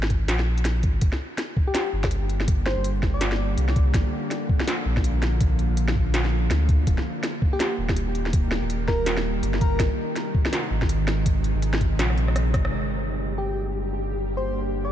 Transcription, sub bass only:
Already playing: G#1
0.29 A#1
0.83 G#1
1.02 G1
1.93 G1
2.77 G1
3.58 C2
3.95 A#1
4.86 A#1
5.70 A#1
6.51 D2
6.87 D#1
7.79 D#1
8.62 D#1
9.43 G1
9.80 G#1
10.71 G#1
11.55 G#1
11.99 A#1
12.54 G#1
12.72 G1

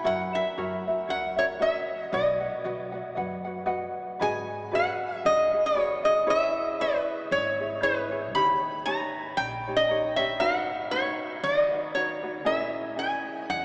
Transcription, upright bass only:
0.05 F#2
0.58 F#2
1.09 C#2
2.13 B1
2.65 B1
3.17 F#2
4.21 G#2
5.25 D#2
6.28 C#2
7.31 G#1
8.34 D#2
9.38 A#1
10.40 G#1
11.43 D#2
12.46 A#1
13.49 E2

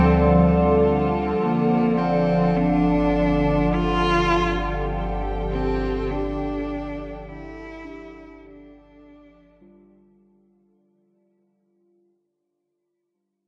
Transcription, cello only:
Already playing: C4
1.41 A#3
1.98 C4
2.56 D4
3.73 F4
5.50 C4
6.10 D4
7.28 E4
8.46 D4

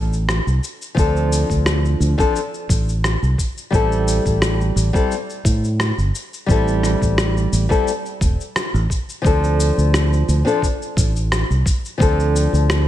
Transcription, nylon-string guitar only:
0.95 F3 C4 D4
0.99 A4
2.18 F3 C4 D4 A4
3.70 G3 C4 E4
3.75 A4
4.93 G3 C4 E4 A4
6.46 G3 C4 E4
6.51 A4
7.69 G3 C4 E4 A4
9.22 F3 C4 D4
9.27 A4
10.45 F3 C4 D4 A4
11.98 F3 C4 D4
12.02 A4

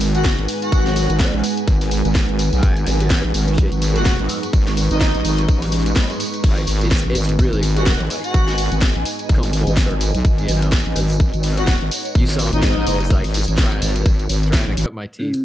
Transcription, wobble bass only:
Already playing: G#1
0.38 G#1
0.72 G#1
1.10 G#1
1.34 A1
1.68 G#1
2.05 G#1
2.29 G#1
2.53 B1
2.63 G#1
2.87 G#1
3.24 A1
3.34 G#1
3.72 G#1
4.20 G#1
4.53 G#1
4.91 G#1
5.15 A1
5.25 G#1
5.49 A1
6.44 G#1
6.67 G#1
7.05 A1
7.15 G#1
7.53 G#1
8.00 G#1
8.34 G#1
8.72 G#1
8.96 A1
9.29 G#1
9.67 G#1
9.91 G#1
10.15 B1
10.25 G#1
10.48 G#1
10.86 A1
10.96 G#1
11.34 G#1
11.81 G#1
12.15 G#1
12.53 G#1
12.77 A1
12.87 F#1
13.24 G#1
13.48 G#1
13.82 G#1
14.06 G#1
14.29 G#1
14.67 A1
14.77 G#1

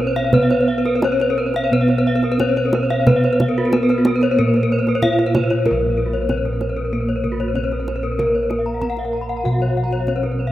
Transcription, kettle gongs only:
Already playing: B2
0.33 B4
1.03 B3
1.72 B2
2.40 B3
3.07 B4
3.73 B3
4.39 A#2
5.03 B3
5.66 A#4
5.71 A#1
6.30 B3
7.56 B3
8.19 A#4
8.83 B3
9.46 B2
10.08 B3

